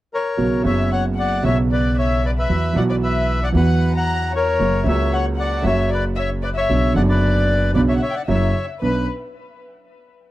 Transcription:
0.14 0.62 A#4 soft
0.14 0.63 C#5 medium
0.37 0.60 B1 soft
0.37 0.60 B2 soft
0.37 0.60 C#3 soft
0.37 0.60 F#3 soft
0.37 0.60 B3 soft
0.37 0.60 F#4 soft
0.62 1.40 F#1 medium
0.62 1.40 F#2 medium
0.62 1.39 C#3 soft
0.62 1.40 F#3 soft
0.62 1.40 B3 medium
0.62 0.90 C#5 soft
0.62 0.89 E5 soft
0.66 1.41 F#4 medium
0.66 0.90 E5 medium
0.92 1.04 C#5 soft
0.92 1.04 F#5 soft
0.92 1.04 F#5 medium
1.18 1.43 D5 medium
1.18 1.42 F#5 medium
1.18 1.44 F#5 medium
1.43 2.44 B1 medium
1.43 2.45 B1 medium
1.43 2.45 B2 medium
1.43 2.44 C#3 soft
1.43 2.44 F#3 medium
1.43 2.45 B3 soft
1.43 2.46 F#4 medium
1.43 1.57 C#5 soft
1.43 1.57 E5 medium
1.47 1.58 E5 medium
1.72 1.96 B4 soft
1.72 1.96 D5 medium
1.72 1.97 D5 medium
1.98 2.22 C#5 medium
1.98 2.22 E5 medium
1.98 2.25 E5 medium
2.26 2.31 B4 soft
2.26 2.31 D5 medium
2.39 2.74 B4 medium
2.39 2.75 E5 medium
2.39 2.79 E5 medium
2.49 2.72 E2 soft
2.49 2.72 E3 soft
2.49 2.72 F#3 soft
2.49 2.72 B3 soft
2.49 2.72 F#4 soft
2.73 3.51 B1 medium
2.73 3.51 B2 medium
2.73 3.50 E3 medium
2.73 3.50 F#3 soft
2.73 3.51 B3 medium
2.73 2.83 F#5 medium
2.77 3.52 F#4 medium
2.77 2.83 D5 medium
2.77 2.83 F#5 medium
2.89 2.96 B4 soft
2.89 2.95 D5 medium
2.89 2.96 D5 medium
3.03 3.40 B4 medium
3.03 3.44 E5 medium
3.03 3.40 E5 medium
3.43 3.49 D5 medium
3.43 3.49 F#5 medium
3.52 4.54 E2 medium
3.52 4.55 E2 medium
3.52 4.54 E3 medium
3.52 4.54 F#3 soft
3.52 4.55 B3 soft
3.52 3.92 F#5 medium
3.56 4.55 F#4 medium
3.56 3.92 B4 medium
3.95 4.32 F#5 medium
3.95 4.31 A#5 medium
3.95 4.32 A#5 medium
4.35 4.84 A#4 medium
4.35 4.83 C#5 medium
4.35 4.87 C#5 medium
4.59 4.82 F#1 medium
4.59 4.82 F#2 soft
4.59 4.82 C#3 soft
4.59 4.82 F#3 soft
4.59 4.82 A#3 soft
4.59 4.82 F#4 soft
4.84 5.61 C#2 medium
4.84 5.61 C#3 medium
4.84 5.60 F#3 medium
4.84 5.61 A#3 medium
4.84 5.62 F#4 medium
4.84 5.10 E5 medium
4.88 5.12 C#5 medium
4.88 5.14 E5 medium
5.13 5.26 C#5 medium
5.13 5.25 F#5 medium
5.38 5.64 D5 medium
5.38 5.63 F#5 medium
5.38 5.66 F#5 medium
5.62 6.64 F#1 medium
5.62 6.64 F#2 medium
5.62 6.63 C#3 medium
5.62 6.64 F#3 medium
5.62 6.64 A#3 soft
5.62 5.90 C#5 medium
5.62 5.89 E5 medium
5.62 5.90 E5 medium
5.66 6.65 F#4 medium
5.91 6.05 B4 medium
5.91 6.03 D5 medium
5.91 6.04 D5 medium
6.16 6.30 C#5 medium
6.16 6.28 E5 medium
6.16 6.30 E5 medium
6.43 6.50 B4 soft
6.43 6.49 D5 medium
6.56 6.93 C#5 medium
6.56 6.92 E5 medium
6.56 6.93 E5 medium
6.69 6.91 B1 soft
6.69 6.91 B1 medium
6.69 6.92 B2 soft
6.69 6.91 C#3 soft
6.69 6.91 F#3 soft
6.69 6.91 B3 soft
6.69 6.92 D4 soft
6.94 7.71 F#1 medium
6.94 7.71 F#2 medium
6.94 7.70 D3 medium
6.94 7.71 F#3 medium
6.94 7.71 B3 soft
6.94 7.03 D5 soft
6.94 7.02 F#5 medium
6.98 7.72 D4 medium
7.09 7.71 B4 medium
7.09 7.71 D5 medium
7.74 7.97 B1 medium
7.74 7.97 B2 medium
7.74 7.97 C#3 medium
7.74 7.97 F#3 soft
7.74 7.97 B3 soft
7.74 7.97 D4 medium
7.74 7.82 B4 soft
7.74 7.81 D5 medium
7.88 7.95 C#5 soft
7.88 7.95 E5 medium
7.95 8.01 F#5 medium
7.95 8.02 F#5 soft
8.01 8.14 C#5 soft
8.01 8.14 E5 medium
8.01 8.15 E5 medium
8.11 8.14 G5 soft
8.11 8.15 G5 soft
8.15 8.22 D5 medium
8.15 8.21 F#5 medium
8.15 8.22 F#5 medium
8.28 8.51 F#1 medium
8.28 8.50 F#2 medium
8.28 8.50 C#3 medium
8.28 8.51 F#3 medium
8.28 8.51 A#3 soft
8.28 8.51 E4 medium
8.28 8.66 C#5 soft
8.28 8.65 E5 medium
8.28 8.66 E5 medium
8.81 9.04 B1 soft
8.81 9.04 B3 soft
8.81 9.04 C#4 soft
8.81 9.04 D4 soft
8.81 9.06 B4 medium
8.81 9.07 B4 medium

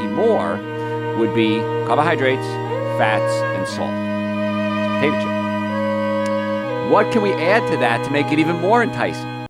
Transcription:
0.00 0.64 G#2 soft
0.00 3.71 D#4 soft
0.00 0.68 B4 medium
0.00 0.64 B5 soft
0.68 3.71 A#2 soft
0.68 2.24 A#4 medium
0.68 3.71 A#5 soft
2.22 2.77 G4 medium
2.76 3.76 C#5 medium
3.75 6.66 G#2 soft
3.75 9.46 D#4 soft
3.75 5.71 D#5 medium
3.75 6.66 B5 soft
5.72 6.72 C#5 medium
6.69 9.46 B2 soft
6.69 8.18 B4 medium
6.69 9.46 G#5 soft
8.16 8.64 G#4 medium

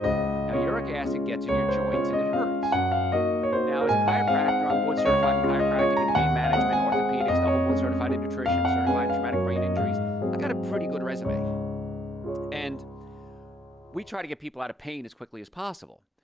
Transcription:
0.04 0.52 C#2 medium
0.04 0.53 D#5 medium
0.53 0.99 G#3 soft
0.53 1.00 C#4 soft
0.53 1.00 F4 soft
0.53 1.03 C#5 medium
1.04 1.45 G#3 soft
1.04 1.45 C#4 soft
1.04 1.46 F4 soft
1.48 1.90 C#2 medium
1.48 1.69 C#5 medium
1.69 1.90 C5 medium
1.92 2.30 G#3 soft
1.92 2.30 C#4 soft
1.92 2.30 F4 soft
1.92 2.13 C#5 medium
2.13 2.33 D#5 medium
2.33 2.69 G#3 soft
2.33 2.69 C#4 soft
2.33 2.70 F4 soft
2.33 2.63 F5 medium
2.63 2.73 G#5 medium
2.72 3.12 F#2 medium
2.72 2.92 F#5 medium
2.92 3.12 F5 medium
3.12 3.49 A#3 soft
3.12 3.49 D#4 soft
3.12 3.49 F#4 soft
3.12 3.42 D#5 medium
3.43 3.53 C#5 medium
3.53 3.87 A#3 soft
3.53 3.88 D#4 soft
3.53 3.88 F#4 soft
3.53 3.81 C5 medium
3.81 3.90 A#4 medium
3.89 4.28 G#2 medium
3.89 4.09 G#5 medium
4.08 4.29 F#5 medium
4.28 4.65 G#3 soft
4.28 4.65 C4 soft
4.28 4.66 D#4 medium
4.28 4.49 F5 medium
4.48 4.69 F#5 medium
4.70 5.04 G#3 soft
4.70 5.04 C4 soft
4.70 5.04 D#4 soft
4.70 4.98 F5 medium
4.97 5.06 D#5 medium
5.05 5.42 C#2 medium
5.05 5.24 C#5 loud
5.23 5.61 F5 medium
5.43 5.77 G#3 soft
5.43 5.77 C#4 medium
5.43 5.77 F4 medium
5.59 5.79 D#5 medium
5.79 6.13 G#3 soft
5.79 6.13 C#4 soft
5.79 6.13 F4 soft
5.79 5.98 C#5 medium
5.97 6.07 A#5 medium
6.08 6.17 G#5 medium
6.15 6.53 D#2 medium
6.15 6.44 F#5 medium
6.44 6.54 F5 medium
6.53 6.89 G#3 soft
6.53 6.89 C4 soft
6.53 6.90 G#4 medium
6.53 6.73 F#5 medium
6.73 6.92 G#5 medium
6.92 7.26 G#3 soft
6.92 7.26 C4 soft
6.92 7.27 G#4 soft
6.92 7.20 F#5 medium
7.20 7.30 F5 medium
7.28 7.67 F2 medium
7.28 7.48 D#5 medium
7.47 8.07 C#5 medium
7.69 8.04 G#3 soft
7.69 8.04 C#4 soft
7.69 8.05 G#4 medium
8.09 8.43 G#3 soft
8.09 8.43 C#4 soft
8.09 8.43 G#4 soft
8.46 8.87 F2 medium
8.46 8.66 F5 medium
8.65 8.87 F#5 medium
8.87 9.28 G#3 soft
8.87 9.28 C#4 soft
8.87 9.29 B4 soft
8.87 9.10 G#5 medium
9.10 9.32 F5 medium
9.32 9.74 F#2 soft
9.32 9.72 F#3 soft
9.32 9.72 C#4 soft
9.32 9.72 A#4 soft
9.32 9.54 C#5 medium
9.56 9.76 D#5 medium
9.77 10.20 G#2 soft
9.77 10.71 F5 medium
10.21 10.67 F#3 soft
10.21 10.68 C4 soft
10.21 10.68 G#4 soft
10.71 11.20 F#3 soft
10.71 11.20 C4 soft
10.71 11.20 G#4 soft
10.71 11.24 D#5 soft
11.24 14.11 C#2 soft
11.24 14.11 G#2 soft
11.24 12.26 C#5 soft
12.24 14.11 F4 soft
12.24 14.11 G#4 soft
12.28 14.11 C#5 soft

